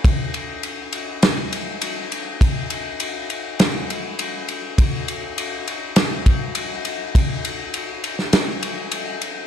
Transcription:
\new DrumStaff \with { instrumentName = "Drums" } \drummode { \time 4/4 \tempo 4 = 101 <bd cymr>8 cymr8 cymr8 cymr8 <cymr sn>8 cymr8 cymr8 cymr8 | <bd cymr>8 cymr8 cymr8 cymr8 <cymr sn>8 cymr8 cymr8 cymr8 | <bd cymr>8 cymr8 cymr8 cymr8 <cymr sn>8 <bd cymr>8 cymr8 cymr8 | <bd cymr>8 cymr8 cymr8 cymr16 sn16 <cymr sn>8 cymr8 cymr8 cymr8 | }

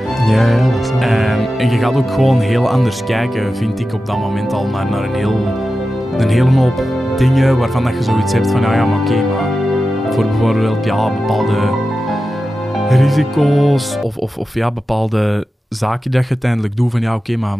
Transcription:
<<
  \new Staff \with { instrumentName = "Violin section" } { \time 3/4 \key c \major \tempo 4 = 90 a''8 g''8 f''4 e''4 | e''4 d''4. r8 | r2. | r2. |
r2. | r2. | r2. | }
  \new Staff \with { instrumentName = "Violin section" } { \time 3/4 \key c \major << { c''4 a'8 g'8 a'4 | b'2~ b'8 r8 | c''2.~ | c''2. |
b'2. | c''2.~ | c''2. | } \\ { r2. | r2. | g'2. | a'2. |
g'2.~ | g'2~ g'8 r8 | f'2. | } >> }
  \new Staff \with { instrumentName = "Harp" } { \time 3/4 \key c \major r2. | r2. | c8 e'8 c''8 e''8 g'8 e'8 | f,8 f'8 c''8 f''8 a'8 f'8 |
g,8 d'8 b'8 d''8 g'8 d'8 | a,8 c'8 c''8 g'8 c'8 e8 | aes,8 c'8 c''8 f'8 c'8 aes8 | }
  \new Staff \with { instrumentName = "Grand piano" } { \time 3/4 \key c \major r2. | r2. | a''4 g''4 e''4 | d''4 c''4. r8 |
a''4 g''4 f''4 | e''4~ e''16 f''16 g''16 a''16 b''16 c'''16 b''16 a''16 | aes''4 g''4 f''8. d''16 | }
  \new Staff \with { instrumentName = "Grand piano" } { \time 3/4 \key c \major c,4 <g c' g'>4 <g c' g'>4 | g,4 <g b g'>4 <g b g'>4 | c,8 c'8 g,8 c'8 g,8 c'8 | f,8 c'8 c8 c'8 c8 c'8 |
g,8 b8 d8 b8 d8 b8 | a,8 c'8 e8 c'8 e8 c'8 | aes,8 c'8 aes8 c'8 aes8 c'8 | }
  \new Staff \with { instrumentName = "Viola section" } { \time 3/4 \key c \major << { r8 g'4 g'4 g'8 | g'8 g'4 g'4 g'8 | e'2. | f'2. |
d'2. | c'2.~ | c'2. | } \\ { r8 c'4 c'4 c'8 | b8 b4 b4 b8 | c'2. | a2. |
b2. | a2~ a8 r8 | c'2. | } >> }
  \new Staff \with { instrumentName = "Cello section" } { \clef bass \time 3/4 \key c \major c4 c4 c4 | g,4 a,8 b,8 g,8 a,8 | c,2. | f,2. |
g,2. | a,2~ a,8 r8 | aes,2. | }
>>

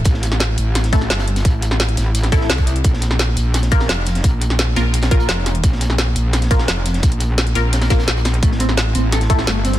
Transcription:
<<
  \new Staff \with { instrumentName = "Synth stab" } { \time 4/4 \key bes \lydian \tempo 4 = 172 <a e' a'>2~ <a e' a'>8 <a e' a'>16 r4 r16 | r2 r8 <a e' a'>4. | r2 r8 <bes f' bes'>16 r4 r16 | r4. <bes f' bes'>8 r8 <bes f' bes'>4.~ |
<bes f' bes'>2~ <bes f' bes'>8 <bes f' bes'>16 r4 r16 | r4. <bes f' bes'>8 r8 <bes f' bes'>16 r4 r16 | r2 r8 <a e' a'>16 r4 r16 | }
  \new Staff \with { instrumentName = "Clean electric guitar" } { \time 4/4 \key bes \lydian r1 | r1 | r1 | r1 |
r1 | r1 | a8 c'8 r8 c'8 a'8 e'8 a8 c'8 | }
  \new Staff \with { instrumentName = "Wobble bass" } { \clef bass \time 4/4 \key bes \lydian a,,4. a,,4. g,,4 | a,,4. a,,4 a,,8 c,4 | bes,,4. bes,,4. f,,4 | bes,,4. bes,,4. f,,4 |
bes,,4. bes,,4. f,,4 | bes,,4. bes,,4. bes,,4 | a,,4. a,,4. g,,4 | }
  \new DrumStaff \with { instrumentName = "Drums" } \drummode { \time 4/4 <hh bd>16 sn16 <hh sn>16 sn16 <hh sn>8 hh8 <hh sn>16 <hh sn>16 <hh bd sn>16 sn16 <hh sn>16 <hh sn>16 hh16 <hh sn>16 | <hh bd>8 hh16 sn16 <hh sn>16 hh16 <hh sn>8 hh16 <hh sn>16 <hh bd sn>16 sn16 <hh hho sn>16 <hh bd>16 hh16 hh16 | <hh bd>16 sn16 <hh sn>16 sn16 <hh sn>8 hh8 <hh sn>16 <hh sn>16 <hh bd sn>16 sn16 <hh sn>8 <hh sn>16 <hh sn>16 | <hh bd>8 hh16 sn16 <hh sn>8 <hh sn>8 hh16 <hh sn>16 <hh bd>16 hh16 <hh sn>8 <hh sn>16 hh16 |
<hh bd>16 sn16 <hh sn>16 sn16 <hh sn>8 hh8 <hh sn>16 <hh sn>16 <hh bd sn>16 sn16 <hh sn>8 <hh sn>16 <hh sn>16 | <hh bd>16 hh16 hh8 <hh sn>16 hh16 <hh sn>8 <hh sn>16 <hh sn>16 <hh bd sn>16 <hh sn>16 <hh sn>16 hh16 <hh sn>16 hh16 | <hh bd>16 sn16 <hh sn>16 sn16 <hh sn>8 hh8 <hh sn>16 <hh sn>16 <hh bd sn>16 sn16 <hh sn>8 <hh sn>16 <hh sn>16 | }
>>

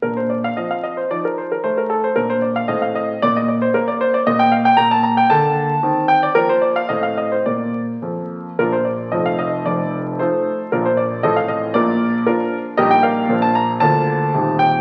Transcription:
<<
  \new Staff \with { instrumentName = "Grand piano" } { \time 2/4 \key bes \major \tempo 4 = 114 << { bes'16 c''16 d''16 f''16 ees''16 f''16 ees''16 c''16 | d''16 bes'16 c''16 bes'16 c''16 bes'16 a'16 c''16 | bes'16 c''16 d''16 f''16 ees''16 f''16 ees''8 | d''16 ees''16 d''16 c''16 bes'16 d''16 c''16 d''16 |
ees''16 g''16 f''16 g''16 bes''16 a''16 bes''16 g''16 | a''4. g''16 d''16 | bes'16 c''16 d''16 f''16 ees''16 f''16 ees''16 c''16 | d''4 r4 |
<d' f' bes'>16 c''16 d''8 ees''16 f''16 ees''8 | d''4 <f' a' c''>4 | <d' f' bes'>16 c''16 d''8 <a' c'' ees''>16 f''16 ees''8 | <f' bes' d''>4 <d' f' bes'>4 |
<g' bes' ees''>16 g''16 <bes' d'' f''>8. a''16 bes''8 | a''4. g''8 | } \\ { d'4 c'4 | ees'2 | d'4 c'4 | bes2 |
bes4 bes4 | bes4 c'4 | bes4 c'4 | bes2 |
r2 | r2 | r2 | r2 |
r2 | r2 | } >> }
  \new Staff \with { instrumentName = "Grand piano" } { \clef bass \time 2/4 \key bes \major bes,4 f4 | f4 a4 | bes,4 a,4 | bes,4 bes4 |
bes,4 bes,4 | d4 ees4 | f4 a,4 | bes,4 f,4 |
<bes,, bes, f bes>4 <f,, f, f a f'>4 | <f,, f,>4 <f a ees'>4 | <bes,, bes, f bes>4 <a,, a, f c' f'>4 | <bes,, bes,>4 <f bes>4 |
<bes,, bes, g bes ees'>4 <bes,, bes, f bes d'>4 | <d, d f bes f'>4 <ees,, ees, g c' ees'>4 | }
>>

